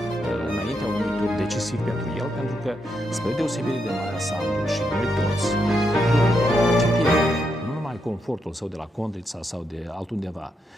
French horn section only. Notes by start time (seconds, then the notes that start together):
Already playing: G#3 F4
0.23 G3 D#4
0.74 G#3 D#4
1.79 G3 D#4
2.31 F3 D4
2.85 F3 D#4
3.37 D4
3.88 D#3 C#4
4.40 D#4
4.91 G4
5.42 F4
5.94 D#3 G4
6.48 F3 G#4
7.05 G3 A#4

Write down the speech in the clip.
uh, înaintea unui tur decisiv pentru el, pentru că, spre deosebire de Maia Sandu și noi toți, Igor Dodon are ce pierde. Nu numai confortul său de la Condrița sau de altundeva.